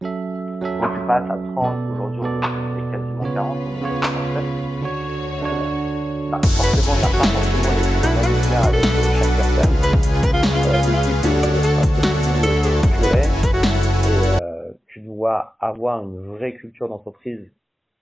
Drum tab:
CC |----------------|----------------|----------------|----------------|
HH |----------------|----------------|----------------|----------------|
CP |--------x-------|--------x-------|--------x-------|----------------|
SD |----------------|----------------|----------------|----------------|
BD |----------------|----------------|----------------|----------------|

CC |x---------------|----------------|----------------|----------------|
HH |x-x-x-x-x-x-x-x-|x-x-x-x-x-x-x-x-|x-x-x-x-x-x-x-x-|x-x-x-x-x-x-x-x-|
CP |----------------|----------------|----------------|----------------|
SD |--------o-------|--------o-------|--------o-------|--r-----o-------|
BD |o--o--o---------|------o---------|o--o--o---------|------o---------|

CC |----------------|
HH |x-x-x-x-x-x-x-x-|
CP |----------------|
SD |--------o-------|
BD |o--o--o---------|